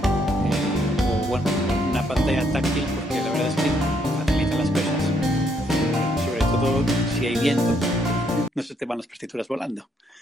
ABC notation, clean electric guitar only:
X:1
M:9/8
L:1/8
Q:3/8=85
K:Cm
V:1 name="Clean electric guitar"
G2 D2 =B,2 D F2 | E2 D2 C2 E F2 | E2 D2 C2 E F2 | F2 D2 B,2 D F2 |]